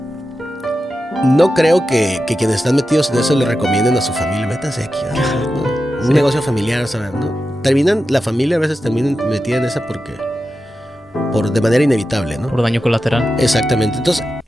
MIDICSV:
0, 0, Header, 1, 2, 480
1, 0, Start_track
1, 0, Tempo, 1003344
1, 1498, Time_signature, 4, 2, 24, 8
1, 6891, End_track
2, 0, Start_track
2, 0, Title_t, "Grand piano"
2, 0, Program_c, 0, 0
2, 0, Control_c, 0, 64, 127
2, 0, Note_on_c, 0, 46, 53
2, 0, Note_on_c, 0, 55, 50
2, 0, Note_on_c, 0, 60, 54
2, 0, Note_on_c, 0, 62, 64
2, 189, Note_on_c, 0, 70, 77
2, 304, Note_on_c, 0, 74, 91
2, 365, Note_off_c, 0, 70, 0
2, 418, Note_off_c, 0, 74, 0
2, 433, Note_on_c, 0, 77, 82
2, 521, Note_off_c, 0, 77, 0
2, 524, Note_off_c, 0, 55, 0
2, 531, Note_on_c, 0, 55, 41
2, 538, Note_on_c, 0, 58, 45
2, 539, Note_off_c, 0, 60, 0
2, 546, Note_on_c, 0, 60, 51
2, 553, Note_on_c, 0, 79, 85
2, 674, Note_on_c, 0, 81, 89
2, 706, Note_off_c, 0, 79, 0
2, 786, Note_on_c, 0, 79, 90
2, 848, Note_off_c, 0, 81, 0
2, 899, Note_off_c, 0, 79, 0
2, 912, Note_on_c, 0, 76, 75
2, 1000, Note_off_c, 0, 76, 0
2, 1031, Note_on_c, 0, 74, 73
2, 1152, Note_on_c, 0, 65, 58
2, 1184, Note_off_c, 0, 74, 0
2, 1268, Note_on_c, 0, 70, 79
2, 1326, Note_off_c, 0, 65, 0
2, 1380, Note_off_c, 0, 70, 0
2, 1388, Note_on_c, 0, 74, 93
2, 1478, Note_off_c, 0, 74, 0
2, 1485, Note_off_c, 0, 46, 0
2, 1485, Note_on_c, 0, 45, 54
2, 1494, Note_off_c, 0, 55, 0
2, 1494, Note_on_c, 0, 52, 49
2, 1495, Note_off_c, 0, 60, 0
2, 1498, Note_off_c, 0, 58, 0
2, 1502, Note_on_c, 0, 60, 51
2, 1505, Control_c, 0, 64, 0
2, 1510, Note_on_c, 0, 67, 65
2, 1511, Note_off_c, 0, 62, 0
2, 1516, Note_on_c, 0, 72, 75
2, 1591, Control_c, 0, 64, 127
2, 1638, Note_on_c, 0, 74, 71
2, 1667, Note_off_c, 0, 72, 0
2, 1743, Note_on_c, 0, 78, 112
2, 1810, Note_off_c, 0, 74, 0
2, 1857, Note_off_c, 0, 78, 0
2, 1872, Note_on_c, 0, 75, 80
2, 1960, Note_off_c, 0, 75, 0
2, 1990, Note_on_c, 0, 76, 102
2, 2353, Note_on_c, 0, 74, 85
2, 2369, Note_off_c, 0, 76, 0
2, 2440, Note_off_c, 0, 74, 0
2, 2442, Note_on_c, 0, 38, 54
2, 2450, Note_on_c, 0, 48, 53
2, 2451, Note_off_c, 0, 45, 0
2, 2455, Note_off_c, 0, 52, 0
2, 2458, Note_on_c, 0, 64, 49
2, 2459, Note_off_c, 0, 60, 0
2, 2463, Note_off_c, 0, 67, 0
2, 2464, Control_c, 0, 64, 0
2, 2467, Note_on_c, 0, 66, 68
2, 2474, Note_on_c, 0, 72, 90
2, 2551, Control_c, 0, 64, 127
2, 2591, Note_on_c, 0, 69, 65
2, 2625, Note_off_c, 0, 72, 0
2, 2701, Note_on_c, 0, 71, 95
2, 2766, Note_off_c, 0, 69, 0
2, 2815, Note_off_c, 0, 71, 0
2, 2834, Note_on_c, 0, 70, 68
2, 2920, Note_off_c, 0, 70, 0
2, 2952, Note_on_c, 0, 69, 81
2, 3145, Note_off_c, 0, 69, 0
2, 3409, Note_off_c, 0, 38, 0
2, 3409, Note_on_c, 0, 43, 56
2, 3412, Note_off_c, 0, 66, 0
2, 3413, Note_off_c, 0, 48, 0
2, 3413, Note_on_c, 0, 50, 46
2, 3414, Note_on_c, 0, 59, 49
2, 3417, Note_off_c, 0, 64, 0
2, 3419, Note_on_c, 0, 66, 61
2, 3424, Control_c, 0, 64, 0
2, 3505, Control_c, 0, 64, 127
2, 4211, Note_off_c, 0, 50, 0
2, 4218, Note_on_c, 0, 50, 43
2, 4226, Note_on_c, 0, 55, 37
2, 4233, Note_on_c, 0, 64, 47
2, 4395, Note_on_c, 0, 74, 90
2, 4541, Note_off_c, 0, 74, 0
2, 4553, Note_on_c, 0, 76, 91
2, 4846, Note_off_c, 0, 76, 0
2, 4875, Note_on_c, 0, 74, 77
2, 5330, Note_on_c, 0, 45, 60
2, 5332, Note_on_c, 0, 52, 53
2, 5333, Note_off_c, 0, 43, 0
2, 5333, Note_off_c, 0, 50, 0
2, 5336, Note_off_c, 0, 59, 0
2, 5336, Note_on_c, 0, 60, 53
2, 5337, Note_off_c, 0, 55, 0
2, 5337, Note_on_c, 0, 67, 70
2, 5338, Note_off_c, 0, 66, 0
2, 5340, Note_off_c, 0, 64, 0
2, 5344, Control_c, 0, 64, 0
2, 5418, Control_c, 0, 64, 127
2, 5656, Note_off_c, 0, 74, 0
2, 5814, Note_on_c, 0, 74, 49
2, 5971, Note_on_c, 0, 72, 51
2, 6126, Note_off_c, 0, 74, 0
2, 6134, Note_on_c, 0, 69, 57
2, 6225, Note_off_c, 0, 72, 0
2, 6269, Note_on_c, 0, 38, 60
2, 6287, Note_on_c, 0, 48, 58
2, 6295, Note_off_c, 0, 45, 0
2, 6296, Note_off_c, 0, 52, 0
2, 6297, Note_off_c, 0, 60, 0
2, 6298, Note_off_c, 0, 67, 0
2, 6304, Control_c, 0, 64, 0
2, 6304, Note_on_c, 0, 64, 54
2, 6311, Note_on_c, 0, 76, 90
2, 6322, Note_on_c, 0, 66, 65
2, 6387, Note_off_c, 0, 69, 0
2, 6394, Control_c, 0, 64, 127
2, 6460, Note_off_c, 0, 76, 0
2, 6471, Note_on_c, 0, 78, 98
2, 6766, Note_off_c, 0, 78, 0
2, 6784, Note_on_c, 0, 76, 74
2, 6891, Note_off_c, 0, 38, 0
2, 6891, Note_off_c, 0, 48, 0
2, 6891, Note_off_c, 0, 64, 0
2, 6891, Note_off_c, 0, 66, 0
2, 6891, Note_off_c, 0, 76, 0
2, 6891, End_track
0, 0, End_of_file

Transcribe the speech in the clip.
no creo que, quienes están metidos en eso le recomienden a su familia, métanse aquí, un negocio familiar, ¿sabes? ¿no? Terminan, la familia a veces termina metida en esa porque, por, de manera inevitable, ¿no? Por daño colateral. Exactamente. Entonces,